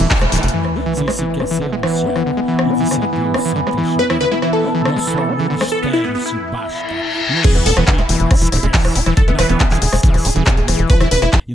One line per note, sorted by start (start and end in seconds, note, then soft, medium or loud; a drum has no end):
0.00 0.53 E3 medium
0.00 0.56 A3 medium
0.00 0.45 E4 loud
0.11 0.16 D3 medium
0.11 kick loud
0.11 clap loud
0.11 closed hi-hat medium
0.21 0.28 E1 medium
0.21 0.24 G#3 medium
0.21 cross-stick medium
0.21 closed hi-hat medium
0.32 0.38 D1 loud
0.32 0.37 E3 medium
0.32 closed hi-hat medium
0.32 open hi-hat loud
0.38 closed hi-hat medium
0.43 0.49 F1 medium
0.43 closed hi-hat medium
0.48 closed hi-hat medium
0.54 0.77 E3 medium
0.54 5.72 E3 medium
0.54 5.72 B3 medium
0.54 sub drop medium
0.65 cross-stick soft
0.75 0.80 E4 medium
0.86 0.94 E3 loud
0.91 5.72 E4 medium
0.97 1.02 D3 medium
1.08 1.11 G#3 medium
1.08 cross-stick medium
1.18 1.42 E3 medium
1.38 1.45 E4 medium
1.38 4.86 E5 medium
1.38 cross-stick soft
1.46 5.72 B5 medium
1.51 1.58 E3 loud
1.62 1.67 D3 medium
1.72 1.75 G#3 medium
1.83 2.06 E3 medium
1.83 cross-stick medium
2.05 2.10 E4 medium
2.16 2.23 E3 loud
2.16 cross-stick soft
2.26 2.31 D3 medium
2.37 2.40 G#3 medium
2.48 2.71 E3 medium
2.59 cross-stick medium
2.70 2.75 E4 medium
2.80 2.88 E3 loud
2.91 2.96 D3 medium
2.91 cross-stick soft
3.02 3.05 G#3 medium
3.13 3.36 E3 medium
3.34 3.39 E4 medium
3.34 cross-stick medium
3.45 3.53 E3 loud
3.56 3.61 D3 medium
3.67 3.70 G#3 medium
3.67 cross-stick soft
3.77 4.01 E3 medium
3.99 4.04 E4 medium
3.99 4.06 B4 loud
4.10 4.17 E3 loud
4.10 4.17 E4 medium
4.10 cross-stick medium
4.21 4.26 D3 medium
4.21 4.28 B4 loud
4.31 4.34 G#3 medium
4.31 4.39 E4 medium
4.42 4.65 E3 medium
4.42 4.49 E4 medium
4.42 cross-stick soft
4.53 5.63 A4 loud
4.64 4.69 E4 medium
4.73 4.82 E3 loud
4.73 5.72 D5 medium
4.85 4.90 D3 medium
4.85 cross-stick medium
4.96 4.99 G#3 medium
5.07 5.30 E3 medium
5.18 cross-stick soft
5.29 5.34 E4 medium
5.39 5.47 E3 loud
5.50 5.55 D3 medium
5.61 5.64 G#3 medium
5.61 cross-stick medium
5.72 5.79 A4 loud
5.83 5.90 B3 medium
5.93 6.00 E4 loud
6.04 6.11 B3 medium
6.15 6.22 B3 medium
6.26 7.36 E4 loud
6.58 reverse cymbal medium
7.44 7.67 E3 medium
7.44 7.52 G#4 loud
7.44 kick loud
7.44 cross-stick soft
7.44 closed hi-hat medium
7.44 crash loud
7.44 sub drop medium
7.55 7.61 E1 medium
7.55 7.62 B3 medium
7.55 closed hi-hat medium
7.66 7.72 E1 loud
7.66 7.73 B3 medium
7.66 7.71 E4 medium
7.66 7.73 A4 loud
7.66 open hi-hat loud
7.77 7.83 E1 loud
7.77 7.84 E3 loud
7.77 7.84 B3 medium
7.77 cross-stick medium
7.77 closed hi-hat medium
7.82 11.30 E5 medium
7.87 7.93 D3 medium
7.87 7.95 B3 medium
7.87 kick loud
7.87 clap loud
7.87 closed hi-hat medium
7.98 8.05 E1 medium
7.98 8.01 G#3 medium
7.98 9.08 E4 loud
7.98 cross-stick soft
7.98 closed hi-hat medium
8.09 8.15 E1 loud
8.09 8.32 E3 medium
8.09 open hi-hat loud
8.20 8.26 E1 medium
8.20 closed hi-hat medium
8.31 8.36 E4 medium
8.31 kick loud
8.31 cross-stick medium
8.31 closed hi-hat medium
8.41 8.48 E1 medium
8.41 8.49 E3 loud
8.41 closed hi-hat medium
8.52 8.59 D1 loud
8.52 8.57 D3 medium
8.52 cross-stick soft
8.52 open hi-hat loud
8.63 8.69 E1 medium
8.63 8.66 G#3 medium
8.63 closed hi-hat medium
8.74 8.97 E3 medium
8.74 kick loud
8.74 clap loud
8.74 closed hi-hat medium
8.85 8.91 E1 medium
8.85 cross-stick medium
8.85 closed hi-hat medium
8.95 9.02 E1 medium
8.95 9.01 E4 medium
8.95 9.02 E4 medium
8.95 open hi-hat loud
9.06 9.13 E1 medium
9.06 9.14 E3 loud
9.06 9.13 E4 medium
9.06 cross-stick soft
9.06 closed hi-hat medium
9.17 9.22 D3 medium
9.17 9.24 A4 loud
9.17 kick loud
9.17 closed hi-hat medium
9.28 9.34 E1 medium
9.28 9.31 G#3 medium
9.28 9.35 B3 medium
9.28 9.36 E4 medium
9.28 closed hi-hat medium
9.39 9.45 E1 loud
9.39 9.62 E3 medium
9.39 9.99 E4 loud
9.39 9.46 B4 loud
9.39 cross-stick medium
9.39 open hi-hat loud
9.49 9.56 E1 loud
9.49 9.57 B3 medium
9.49 closed hi-hat medium
9.60 9.67 B3 medium
9.60 9.65 E4 medium
9.60 kick loud
9.60 cross-stick soft
9.60 clap loud
9.60 closed hi-hat medium
9.71 9.77 E1 medium
9.71 9.79 E3 loud
9.71 10.81 G#4 loud
9.71 clap soft
9.71 closed hi-hat medium
9.82 9.88 E1 loud
9.82 9.87 D3 medium
9.82 open hi-hat loud
9.93 9.99 E1 medium
9.93 9.96 G#3 medium
9.93 cross-stick medium
9.93 closed hi-hat medium
10.03 10.26 E3 medium
10.03 kick loud
10.03 closed hi-hat medium
10.14 10.20 E1 medium
10.14 cross-stick soft
10.14 closed hi-hat medium
10.25 10.31 D1 loud
10.25 10.30 E4 medium
10.25 open hi-hat loud
10.36 10.42 E1 medium
10.36 10.43 E3 loud
10.36 closed hi-hat medium
10.46 10.52 D3 medium
10.46 kick loud
10.46 cross-stick medium
10.46 clap loud
10.46 closed hi-hat medium
10.57 10.64 E1 medium
10.57 10.60 G#3 medium
10.57 closed hi-hat medium
10.68 10.74 E1 loud
10.68 10.91 E3 medium
10.68 cross-stick soft
10.68 open hi-hat loud
10.79 10.85 E1 medium
10.79 closed hi-hat medium
10.90 10.95 E4 medium
10.90 10.97 B4 loud
10.90 kick loud
10.90 closed hi-hat medium
11.00 11.07 E1 medium
11.00 11.08 E3 loud
11.00 11.08 E4 medium
11.00 cross-stick medium
11.00 closed hi-hat medium
11.11 11.18 E1 loud
11.11 11.16 D3 medium
11.11 11.18 B4 loud
11.11 open hi-hat loud
11.22 11.28 E1 medium
11.22 11.25 G#3 medium
11.22 11.29 E4 medium
11.22 cross-stick soft
11.22 closed hi-hat soft
11.33 11.40 E3 medium
11.33 11.40 E4 medium
11.33 kick loud
11.33 clap loud
11.33 closed hi-hat medium